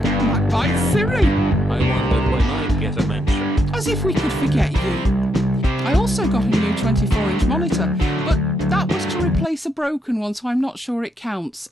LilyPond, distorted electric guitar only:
\new Staff \with { instrumentName = "Distorted electric guitar" } { \clef bass \time 4/4 \key g \major \tempo 4 = 101 g,8 g,8 f,8 g,8 g,8 g,8 c4 | <g, d g>8 <g, d>8 <g, d>8 <g, d g>8 <g, d>8 <g, d>8 <g, d g>8 <g, d>8 | <c g c'>8 <c g>8 <c g>8 <c g c'>8 <c g>8 <c g>8 <c g c'>8 <c g>8 | <d fis a>8 <d fis>8 <d fis>8 <d fis a>8 <d fis>8 <d fis>8 <d fis a>8 <d fis>8 | }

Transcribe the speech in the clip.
Magpie Siri. I wondered when I'd get a mention. As if we could forget you. I also got a new 24 inch monitor, but that was to replace a broken one, so I'm not sure it counts.